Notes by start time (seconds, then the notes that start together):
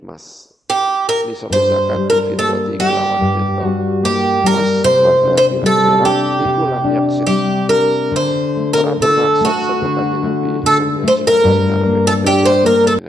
0.70 G4
1.09 A#4
1.50 G2 C5
1.95 G3
2.10 A#4
2.37 A#3 A4
2.79 G3 G4
3.21 G2
3.62 G3 F#4
4.03 A#3 G4
4.44 G3 A#4
4.84 C3 C5
5.23 D4
5.38 C5
5.63 G3 A4
6.04 D4 G4
6.45 C3
6.84 D4
7.27 G3 G4
7.69 D4 A#4
8.12 D3
8.16 C5
8.56 A3
8.73 A#4
9.00 D3 A4
9.41 A3
9.45 F#4
9.82 D3
10.23 A3
10.63 D3 A4
11.03 A3
11.08 C5
11.27 A#4
11.44 G2
11.86 A#3
12.07 A4
12.25 D4 G4
12.45 C5
12.64 A#3 A#4
12.87 A4